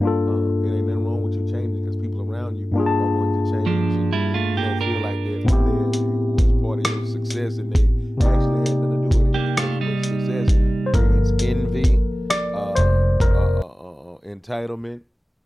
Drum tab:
HH |------|------|xxxxxx|xxxxxx|
SD |------|------|---r--|---r--|
BD |------|------|o-o--o|o-o--o|

HH |xxxxxx|
SD |---r--|
BD |o-o--o|